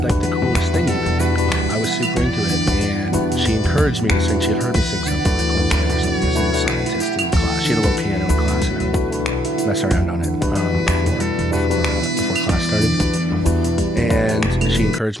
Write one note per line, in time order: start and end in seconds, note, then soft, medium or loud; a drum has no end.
0.00 4.71 E3 medium
0.00 4.71 G3 medium
0.00 4.71 B3 medium
0.00 9.86 F#5 medium
0.09 0.49 E2 medium
0.09 0.52 G3 medium
0.09 0.52 D4 medium
0.09 0.52 E4 medium
0.09 0.52 F#4 medium
0.09 0.53 B4 loud
0.09 kick loud
0.09 open hi-hat soft
0.09 shaker soft
0.23 0.41 E3 medium
0.23 0.89 B4 medium
0.23 open hi-hat medium
0.23 shaker soft
0.42 frame drum medium
0.55 0.98 E2 medium
0.55 1.16 G3 medium
0.55 1.16 D4 medium
0.55 0.72 E4 medium
0.55 1.17 E4 medium
0.55 1.17 F#4 medium
0.55 1.17 B4 medium
0.55 finger snap medium
0.55 open hi-hat soft
0.55 shaker medium
0.74 0.82 B2 medium
0.74 open hi-hat soft
0.74 frame drum medium
0.74 shaker soft
0.87 1.04 G3 loud
0.87 1.21 A4 loud
0.87 open hi-hat medium
0.87 shaker soft
1.06 1.52 E2 medium
1.06 1.14 B2 medium
1.06 open hi-hat soft
1.19 1.34 G3 medium
1.19 1.34 D4 medium
1.19 1.34 E4 medium
1.19 1.34 F#4 medium
1.19 2.16 B4 loud
1.19 1.34 B4 loud
1.19 shaker medium
1.37 1.66 G3 medium
1.37 1.67 D4 medium
1.37 1.67 E4 medium
1.37 1.67 F#4 medium
1.37 1.67 B4 medium
1.37 open hi-hat soft
1.37 shaker soft
1.52 1.65 D2 medium
1.52 finger snap medium
1.52 shaker soft
1.70 1.78 E4 medium
1.70 open hi-hat medium
1.84 2.15 E4 medium
1.84 open hi-hat soft
1.84 shaker medium
2.03 open hi-hat soft
2.03 claves medium
2.03 shaker soft
2.16 2.59 E2 loud
2.16 2.34 E3 medium
2.16 3.10 D5 loud
2.16 kick loud
2.16 open hi-hat medium
2.16 shaker soft
2.49 2.66 D3 medium
2.49 shaker medium
2.66 3.07 E2 medium
2.66 2.83 G3 medium
2.66 2.83 D4 medium
2.66 2.83 E4 medium
2.66 2.84 F#4 medium
2.66 2.84 B4 medium
2.66 kick loud
2.66 open hi-hat soft
2.66 shaker soft
2.81 2.99 E3 medium
2.81 open hi-hat medium
2.81 shaker soft
3.12 3.56 E2 loud
3.12 3.74 G3 medium
3.12 3.74 D4 medium
3.12 3.30 E4 medium
3.12 3.75 E4 medium
3.12 3.75 F#4 medium
3.12 3.75 B4 medium
3.12 open hi-hat soft
3.12 shaker medium
3.32 3.40 B2 medium
3.32 open hi-hat soft
3.32 shaker soft
3.45 3.62 G3 medium
3.45 kick medium
3.45 open hi-hat medium
3.45 shaker soft
3.64 4.04 E2 medium
3.64 3.72 B2 medium
3.64 open hi-hat soft
3.78 kick loud
3.78 shaker medium
3.96 open hi-hat soft
3.96 shaker soft
4.09 4.53 E2 medium
4.09 4.72 G3 loud
4.09 4.73 D4 medium
4.09 4.73 E4 medium
4.09 4.73 F#4 medium
4.09 4.73 B4 loud
4.09 finger snap medium
4.09 shaker soft
4.28 4.37 E4 medium
4.28 open hi-hat medium
4.42 4.73 E4 medium
4.42 open hi-hat soft
4.42 shaker medium
4.61 open hi-hat soft
4.61 shaker soft
4.74 5.17 D2 loud
4.74 9.87 D3 medium
4.74 4.92 E3 medium
4.74 9.87 A3 medium
4.74 9.87 E4 medium
4.74 5.09 B4 loud
4.74 kick loud
4.74 open hi-hat medium
4.74 shaker soft
5.06 5.24 D3 medium
5.06 6.06 D5 loud
5.06 shaker medium
5.25 5.65 D2 medium
5.25 5.68 A3 medium
5.25 5.68 D4 medium
5.25 5.68 E4 medium
5.25 5.68 F#4 medium
5.25 5.69 B4 loud
5.25 kick loud
5.25 open hi-hat soft
5.25 shaker soft
5.39 5.57 E3 medium
5.39 open hi-hat medium
5.39 shaker soft
5.57 frame drum medium
5.70 6.14 D2 loud
5.70 6.32 A3 medium
5.70 6.32 D4 medium
5.70 5.88 E4 medium
5.70 6.33 E4 medium
5.70 6.33 F#4 medium
5.70 6.33 B4 medium
5.70 finger snap medium
5.70 open hi-hat soft
5.70 shaker medium
5.89 5.97 B2 medium
5.89 open hi-hat soft
5.89 frame drum medium
5.89 shaker soft
6.03 6.20 F#3 medium
6.03 6.69 C#5 loud
6.03 open hi-hat medium
6.03 shaker soft
6.21 6.68 D2 medium
6.21 6.30 B2 medium
6.21 open hi-hat soft
6.35 6.50 A3 medium
6.35 6.50 D4 medium
6.35 6.50 E4 medium
6.35 6.50 F#4 medium
6.35 6.51 B4 loud
6.35 shaker medium
6.53 6.82 A3 medium
6.53 6.83 D4 medium
6.53 6.83 E4 medium
6.53 6.83 F#4 medium
6.53 6.83 B4 medium
6.53 open hi-hat soft
6.53 shaker soft
6.68 6.82 B1 medium
6.68 6.99 B4 loud
6.68 finger snap medium
6.68 shaker soft
6.86 6.94 E4 medium
6.86 open hi-hat medium
7.00 7.31 E4 medium
7.00 7.16 G4 medium
7.00 open hi-hat soft
7.00 shaker medium
7.19 open hi-hat soft
7.19 claves medium
7.19 shaker soft
7.32 7.75 D2 loud
7.32 7.50 E3 medium
7.32 7.94 A4 loud
7.32 kick loud
7.32 open hi-hat medium
7.32 shaker soft
7.65 7.82 D3 medium
7.65 shaker medium
7.82 8.23 D2 medium
7.82 7.99 A3 medium
7.82 7.99 D4 medium
7.82 7.99 E4 medium
7.82 8.00 F#4 medium
7.82 8.00 B4 loud
7.82 kick loud
7.82 open hi-hat soft
7.82 shaker soft
7.97 8.15 E3 medium
7.97 9.23 B4 loud
7.97 open hi-hat medium
7.97 shaker soft
8.28 8.72 D2 loud
8.28 8.90 A3 medium
8.28 8.90 D4 medium
8.28 8.91 E4 medium
8.28 8.46 E4 medium
8.28 8.91 F#4 medium
8.28 8.91 B4 loud
8.28 open hi-hat soft
8.28 shaker medium
8.48 8.56 B2 medium
8.48 open hi-hat soft
8.48 shaker soft
8.61 8.78 F#3 loud
8.61 kick medium
8.61 open hi-hat medium
8.61 shaker soft
8.80 9.27 D2 medium
8.80 8.88 B2 medium
8.80 open hi-hat soft
8.93 9.08 A3 medium
8.93 9.08 D4 medium
8.93 9.08 E4 medium
8.93 9.08 F#4 medium
8.93 9.09 B4 loud
8.93 kick loud
8.93 shaker medium
9.11 9.88 A3 medium
9.11 9.88 D4 medium
9.11 9.89 E4 medium
9.11 9.89 F#4 medium
9.11 9.90 B4 medium
9.11 open hi-hat soft
9.11 shaker soft
9.26 9.40 B1 medium
9.26 finger snap medium
9.26 shaker soft
9.45 9.53 E4 medium
9.45 open hi-hat medium
9.58 9.89 E4 medium
9.58 open hi-hat soft
9.58 shaker medium
9.77 open hi-hat soft
9.77 shaker soft
9.91 10.33 E2 loud
9.91 10.09 E3 medium
9.91 14.98 E3 medium
9.91 14.98 G3 medium
9.91 14.98 B3 medium
9.91 14.98 D4 medium
9.91 kick loud
9.91 open hi-hat medium
9.91 shaker soft
10.23 10.41 D3 medium
10.23 shaker medium
10.41 10.82 E2 medium
10.41 10.84 G3 loud
10.41 10.84 D4 medium
10.41 10.84 E4 medium
10.41 10.84 F#4 medium
10.41 10.85 B4 loud
10.41 kick loud
10.41 open hi-hat soft
10.41 shaker soft
10.55 10.73 E3 medium
10.55 11.22 B4 medium
10.55 open hi-hat medium
10.55 shaker soft
10.74 frame drum medium
10.86 11.30 E2 loud
10.86 11.48 G3 medium
10.86 11.48 D4 medium
10.86 11.49 E4 medium
10.86 11.05 E4 medium
10.86 11.49 F#4 medium
10.86 11.49 B4 medium
10.86 finger snap medium
10.86 open hi-hat soft
10.86 shaker medium
11.06 11.14 B2 medium
11.06 open hi-hat soft
11.06 frame drum medium
11.06 shaker soft
11.20 11.37 G3 medium
11.20 11.53 A4 medium
11.20 open hi-hat medium
11.20 shaker soft
11.38 11.84 E2 medium
11.38 11.46 B2 medium
11.38 open hi-hat soft
11.51 11.66 G3 loud
11.51 11.66 D4 medium
11.51 11.66 E4 medium
11.51 11.66 F#4 medium
11.51 11.67 B4 loud
11.51 12.45 B4 loud
11.51 shaker medium
11.70 11.99 G3 medium
11.70 11.99 D4 medium
11.70 11.99 E4 medium
11.70 11.99 F#4 medium
11.70 11.99 B4 medium
11.70 open hi-hat soft
11.70 shaker soft
11.84 11.98 D2 medium
11.84 finger snap medium
11.84 shaker soft
12.03 12.11 E4 medium
12.03 open hi-hat medium
12.17 12.48 E4 medium
12.17 open hi-hat medium
12.17 shaker medium
12.36 open hi-hat soft
12.36 claves medium
12.36 shaker soft
12.49 12.92 E2 loud
12.49 12.67 E3 medium
12.49 13.42 D5 loud
12.49 kick loud
12.49 open hi-hat medium
12.49 shaker soft
12.81 12.99 D3 medium
12.81 open hi-hat soft
12.81 shaker medium
12.99 13.40 E2 medium
12.99 13.15 G3 medium
12.99 13.15 D4 medium
12.99 13.16 E4 medium
12.99 13.16 F#4 medium
12.99 13.16 B4 medium
12.99 kick loud
12.99 open hi-hat soft
12.99 shaker soft
13.14 13.31 E3 medium
13.14 open hi-hat medium
13.14 shaker soft
13.32 frame drum medium
13.45 13.88 E2 loud
13.45 14.06 G3 medium
13.45 14.07 D4 medium
13.45 14.07 E4 medium
13.45 13.63 E4 medium
13.45 14.07 F#4 medium
13.45 14.07 B4 medium
13.45 open hi-hat soft
13.45 shaker medium
13.64 13.72 B2 medium
13.64 open hi-hat soft
13.64 shaker soft
13.78 13.95 G3 loud
13.78 kick medium
13.78 open hi-hat medium
13.78 shaker soft
13.97 14.36 E2 medium
13.97 14.04 B2 medium
13.97 open hi-hat soft
14.09 14.24 G3 medium
14.09 14.24 D4 medium
14.09 14.24 E4 medium
14.09 14.27 E4 medium
14.09 14.24 F#4 medium
14.09 14.25 B4 medium
14.09 kick loud
14.09 shaker medium
14.27 14.98 G3 medium
14.27 14.98 D4 medium
14.27 14.98 E4 medium
14.27 14.98 F#4 medium
14.27 open hi-hat soft
14.27 shaker soft
14.31 14.98 B4 medium
14.43 14.85 E1 medium
14.43 finger snap medium
14.43 shaker soft
14.61 14.69 A3 medium
14.61 open hi-hat medium
14.61 claves medium
14.74 14.92 E3 medium
14.74 14.98 B4 medium
14.74 open hi-hat medium
14.74 shaker medium
14.93 open hi-hat soft
14.93 shaker soft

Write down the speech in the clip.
like the coolest thing you would think, but I was super into it. And she encouraged me to sing. She had heard me sing something like Coldplay or something. I sang The Scientist in class. She had a little piano in class, and I would mess around on it um, before before uh, before class started. And she encouraged